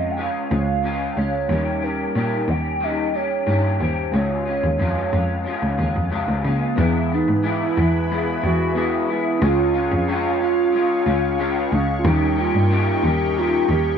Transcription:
Already playing: F2 G#3 C#4 F4 C#5 D#5
0.11 G5
0.17 C#3 G#3 C#4 F4 F5
0.50 C#2 G#3 C#4 F4 C5
0.59 C#5
0.83 C#3 G#3 C#4 F4
1.16 C#2 G#3 C#4 F4 C#5
1.48 D#2 D#3 G3 A#3 C#4 D#4 G4
1.53 A#4
1.82 A#3 C#4 G4 A#4
2.15 A#2 D#3 A#3 C#4 G4
2.47 D#2 C#4 G4 G5
2.52 A#3
2.80 D#3 A#3 C#4 D#5
2.84 G4
3.14 A#3 C#4 G4 C#5
3.46 G2 D#3 A#3 C#4 G4
3.79 D#2 C#4 G4 C5
3.83 A#3
4.11 C#2 C#3 F3 G#3 C#4 F4 C#5
4.16 C#5
4.46 G#3 C#4 F4
4.63 D#2
4.78 F2 C#3 F3 G#3 C#4 F4
5.12 F2 G#3 C#4 F4
5.44 F3 G#3 C#4 F4
5.62 C#2
5.77 D#2 G#3 C#4 F4
5.96 F2
6.10 C#2 C#3 F3 G#3 C#4 F4
6.28 C#2
6.44 C#3 G#3 A#3 C#4 F4
6.75 E2 E3 G#3 B3 E4 G#4 B4 G#5 B5
6.80 B3 G#4
7.12 G#3 B3 D#4
7.28 G#2
7.43 E3 G#3 B3 E4
7.76 E2 G#3 B3 E4
8.09 E3 G#3 B3 E4 G#4
8.42 E2 G#3 B3 E4 F#4
8.74 E3 G#3 B3 E4 G#4
9.08 G#3 B3 E4
9.39 C#2 C#3 G#3 C#4 F4 C#5 F5 C#6
9.44 F4 G#4
9.73 G#3 C#4 F4
9.91 F2
10.07 C#3 G#3 C#4 F4
10.40 G#3 C#4 F4
10.73 C#3 G#3 C#4 F4
11.06 C#2 G#3 C#4 F4
11.38 C#3 G#3 C#4 F4
11.71 C#2 G#3 C#4 F4
11.99 F4
12.03 D#2 D#3 G3 A#3 C#4 D#4 G4 A#4 D#5 G5
12.08 A#4
12.36 A#3 C#4 F4 G4
12.54 G2
12.70 D#3 A#3 C#4 G4
13.02 D#2 A#3 C#4 G4
13.35 D#3 A#3 C#4 F4 G4
13.68 D#2 A#3 C#4 G4

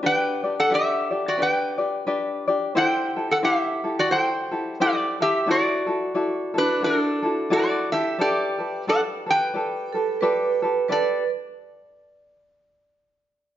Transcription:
0.03 D4 G4 B4 D5 G5
0.44 D4 G4 D5
0.60 A4 F#5
0.70 D4 G4 B4 D5
0.74 G4 E5
1.11 D4 G4 D5
1.28 F#4 D5
1.38 D4 G4 B4 D5
1.42 B4 G5
1.78 D4 G4 D5
2.07 D4 G4 B4 D5
2.48 D4 G4 D5
2.75 E4 G4 A4 C5 G5
3.16 E4 G4 A4
3.31 A4 F#5
3.43 E4 G4 A4 C5 F5
3.62 E5
3.84 E4 G4 A4
3.99 F#4 D5
4.11 E4 G4 A4 C5 G5
4.51 E4 G4 A4
4.80 E4 G4 A4 C5 D5
5.20 E4 G4 A4 E5
5.46 E4 F#4 A4 D5
5.51 F#4 D5
5.87 E4 F#4 A4
6.15 E4 F#4 A4 D5
6.54 E4 F#4 A4
6.58 D4 B4
6.81 E4 F#4 A4 D5
6.86 D4
7.22 E4 F#4 A4
7.50 E4 F#4 A4 D5
7.92 E4 G4 A4 E5
8.18 G4 A4 B4 D5
8.58 G4 A4 B4
8.87 G4 A4 B4 D5 F#5
9.26 G4 A4 B4
9.30 B4 G5
9.54 G4 A4 B4 D5
9.93 G4 A4 B4
10.21 G4 A4 B4 D5
10.62 G4 A4 B4
10.88 G4 A4 B4 D5

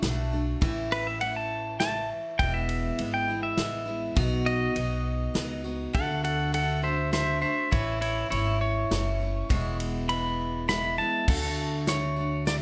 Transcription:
0.02 B1 D3 A3 D4 F#4, snare, ride
0.31 A3 D4 F#4
0.61 A1 A2 E3 A3 C#4 E4, kick, ride
0.92 B4, ride
1.07 E5
1.20 E3 A3 C#4 E4 F#5, ride
1.36 A5
1.79 E3 A3 C#4 E4 A5, snare, ride
2.39 E1 E2 B2 E3 G#3 B3 E4 G5, kick, ride
2.54 E5
2.69 ride
2.98 G#1 E3 G#3 B3 E4, ride
3.14 G5
3.28 E3 G#3 B3 E4
3.43 E5
3.57 A1 E3 G#3 B3 E4, snare, ride
3.85 E3 G#3 B3 E4
4.15 B1 B2 F#3 B3 D#4 F#4, kick, ride
4.46 D#5, ride
4.75 B1 F#3 B3 D#4 F#4, ride
5.34 C#2 F#3 B3 D#4 F#4, snare, ride
5.64 B3 D#4 F#4
5.93 D2 D3 A3 D4 F#4 A4 F#5, kick, ride
6.24 A4 F#5, ride
6.52 D3 A3 D4 F#4 A4 F#5, ride
6.82 A3 D4 F#4 C5 E5
7.12 D3 A3 D4 F#4 C5 E5, snare, ride
7.41 A3 D4 F#4 C5 E5
7.71 A1 A2 E3 A3 C#4 E4 C#5, kick, ride
8.01 E4 C#5, ride
8.30 G#1 E3 A3 C#4 E4 C#5, ride
8.61 C#5
8.91 F#1 E3 A3 C#4 E4, snare, ride
9.20 A3 C#4 E4
9.49 E1 E2 B2 E3 G#3 B3 E4, kick, ride
9.80 ride
10.09 E3 G#3 B3 E4 B5, ride
10.68 E3 G#3 B3 E4 B5, snare, ride
10.98 E3 G#3 B3 E4 A5
11.28 D2 D3 A3 D4 F#4 A4, kick, crash
11.86 D3 A3 D4 F#4 C#5, snare, closed hi-hat
12.16 A3 D4 F#4
12.45 D3 A3 D4 F#4 D5, snare, closed hi-hat

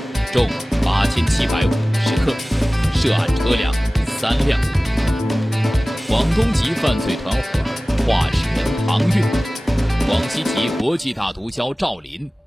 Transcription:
0.15 A1 G3, ride, shaker
0.27 shaker
0.37 A1 A3, kick, ride, shaker
0.49 E4, snare
0.60 ride, shaker
0.71 A1, snare, shaker
0.82 snare, ride, shaker
0.94 G4
1.04 snare, ride, shaker
1.16 E2 E4, ride, shaker
1.26 A1 A3, kick, ride, shaker
1.39 snare, ride, shaker
1.49 C4 D4 E4 A4, ride, shaker
1.61 A2, kick, ride, shaker
1.71 snare, ride, shaker
1.83 ride
1.94 G3, ride, shaker
2.06 C4 E4 A4, snare, shaker
2.16 A1 A3, kick, ride, shaker
2.28 E4, snare, shaker
2.39 open hi-hat, shaker
2.51 A1, snare, shaker
2.61 snare, ride, shaker
2.73 G4, ride, shaker
2.83 kick, ride, shaker
2.95 E2 E4, kick, shaker
3.06 A2 A3, ride, shaker
3.18 snare, shaker
3.28 A1 C4 E4 A4, kick, ride, shaker
3.40 C4 E4 A4, snare, shaker
3.50 E4, snare, ride, shaker
3.63 A1
3.73 A3, ride, shaker
3.85 shaker
3.95 A1 A3, kick, ride, shaker
4.07 E4, snare
4.18 ride, shaker
4.30 A1, snare, shaker
4.39 snare, ride, shaker
4.52 G4
4.63 kick, ride, shaker
4.74 E2 E4, kick, shaker
4.85 A1 A3, ride, shaker
4.97 snare, shaker
5.07 C4 D4 E4 A4, kick, ride, shaker
5.19 A2, shaker
5.30 snare, ride, shaker
5.42 ride
5.52 G3, ride, shaker
5.64 C4 E4 A4, snare, shaker
5.74 A1 A3, kick, ride, shaker
5.86 E4, snare, shaker
5.97 open hi-hat, shaker
6.09 A1, snare, shaker
6.20 snare, ride, shaker
6.31 G4, ride, shaker
6.42 kick, ride, shaker
6.54 E2 E4, kick, shaker
6.64 A3, ride, shaker
6.76 snare, shaker
6.87 C4 D4 E4 A4, kick, ride, shaker
6.99 snare, shaker
7.09 snare, ride, shaker
7.31 A1 G3, ride, shaker
7.43 shaker
7.54 A1 A3, kick, ride, shaker
7.65 E4, snare
7.76 ride, shaker
7.88 A1, snare, shaker
7.98 snare, ride, shaker
8.10 G4
8.21 kick, ride, shaker
8.33 E2 E4, kick, shaker
8.43 A1 A3, ride, shaker
8.55 snare, shaker
8.65 C4 D4 E4 A4, snare, ride, shaker
8.78 A2, shaker
8.88 ride, shaker
9.00 snare, ride
9.10 G3, shaker
9.22 C4 E4 A4, ride, shaker
9.33 A1 A3, snare, ride, shaker
9.45 E4, shaker
9.55 ride, shaker
9.67 A1, snare, ride, shaker
9.77 snare, ride, shaker
9.90 G4, ride, shaker
10.00 snare, ride, shaker
10.07 snare, ride
10.12 E2 E4, snare, ride, shaker
10.17 snare, ride
10.23 A3, ride, shaker
10.34 snare, shaker
10.45 A3 C4 E4 A4, snare, ride, shaker
10.57 C4 D4 E4 A4, snare, ride, shaker
10.68 snare, ride, shaker

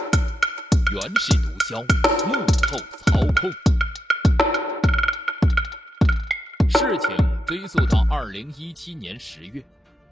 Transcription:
0.13 kick, closed hi-hat, high woodblock
0.43 closed hi-hat, high woodblock
0.72 kick, closed hi-hat
0.87 high woodblock
1.01 closed hi-hat
1.16 high woodblock
1.31 kick, closed hi-hat
1.60 closed hi-hat, high woodblock
1.90 kick, closed hi-hat, high woodblock
2.04 snare
2.19 closed hi-hat
2.34 high woodblock
2.48 kick, closed hi-hat
2.53 closed hi-hat
2.58 closed hi-hat
2.63 closed hi-hat, high woodblock
2.68 closed hi-hat
2.73 closed hi-hat
2.78 closed hi-hat
3.07 kick, closed hi-hat, high woodblock
3.15 kick
3.22 kick
3.29 kick
3.37 closed hi-hat, high woodblock
3.66 kick, closed hi-hat
3.81 high woodblock
3.95 closed hi-hat
4.10 high woodblock
4.25 kick, closed hi-hat
4.40 snare
4.54 closed hi-hat, high woodblock
4.84 kick, closed hi-hat, high woodblock
4.89 high woodblock
4.94 high woodblock
4.98 high woodblock
5.03 high woodblock
5.08 high woodblock
5.13 closed hi-hat
5.28 high woodblock
5.42 kick, closed hi-hat
5.50 closed hi-hat
5.57 closed hi-hat, high woodblock
5.65 closed hi-hat
5.72 closed hi-hat
6.01 kick, closed hi-hat
6.05 closed hi-hat
6.09 closed hi-hat, high woodblock
6.12 closed hi-hat
6.16 closed hi-hat
6.20 closed hi-hat
6.23 closed hi-hat
6.27 closed hi-hat
6.31 closed hi-hat, high woodblock
6.60 kick, closed hi-hat
6.75 snare, high woodblock
6.90 closed hi-hat
7.04 high woodblock
7.19 kick, closed hi-hat
7.48 closed hi-hat, high woodblock
7.78 kick, closed hi-hat, high woodblock
7.80 closed hi-hat
7.83 closed hi-hat
7.85 closed hi-hat
7.88 closed hi-hat
7.90 kick, closed hi-hat

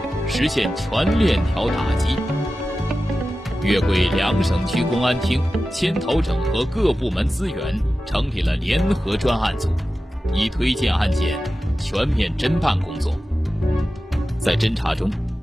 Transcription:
Already playing: G3 A3 B3 C#4 E4 A4 E5 A5 C#6
0.04 C#4
0.15 G4 A4 C#5
0.34 B3
0.46 G4 E5, muted clean electric guitar stroke
0.64 C#4 G4 A4 B4 C#5 G5
0.95 G4 E5
1.06 D2 F#3 A3 C#4 D4 F#4 A4 C#5 F#5 C#6
1.38 D4
1.57 muted clean electric guitar stroke
1.68 F#3 A3 B3 C#4 D4 A4
1.87 C#2 D4 F#4 C#5
1.98 D2, muted clean electric guitar stroke
2.18 A3
2.28 D3 C#4 D4 F#4 C#5
2.59 D4 F#4 C#5, muted clean electric guitar stroke
2.91 D4
3.09 C#4 D4 F#4 C#5
3.21 B3
3.51 D4 F#4 C#5, muted clean electric guitar stroke
3.70 A3
3.81 E2 G3 B3 D4 E4 B4 E5 G5 D6
4.01 muted clean electric guitar stroke
4.12 G3 B3 D4 E4 B4
4.31 G2 A3 E4 G4 D5
4.42 E2, muted clean electric guitar stroke
4.73 E3 A3 E4 G4 D5 A5
4.93 B3 G5
5.03 E4 G4 D5 G5
5.23 E2 G3
5.35 E2, muted clean electric guitar stroke
5.54 E2 A3 E4 G4 D5
5.66 E5
5.85 E3
5.95 B3 E4 G4 D5
6.15 A#1
6.26 A1 G4 A4 C#5
6.76 A1
7.07 C#2
7.18 C#2
7.48 G4 A4 C#5
7.68 A1
7.80 A1
7.98 G4 A4 C#5
8.10 G1
8.41 A#1
8.71 A1 G4 A4 C#5
9.21 A1 G4 A4 C#5
9.52 E2 G4 A4 C#5
9.64 E2
10.13 B1
10.24 B1 G4 A4 C#5
10.55 A1
10.74 G4 A4 C#5
10.86 D2
11.04 D4 F#4 C#5
11.16 D4 F#4 C#5
11.66 C#2
11.97 C#2
12.08 C#2
12.39 D4 F#4 C#5
12.58 F#2
12.70 F#2
12.88 D4 F#4 C#5
13.00 D2
13.31 D#2
13.61 D2 D4 F#4 C#5
14.11 D2 D4 F#4 C#5
14.41 A2 D4 F#4 C#5
14.53 A2

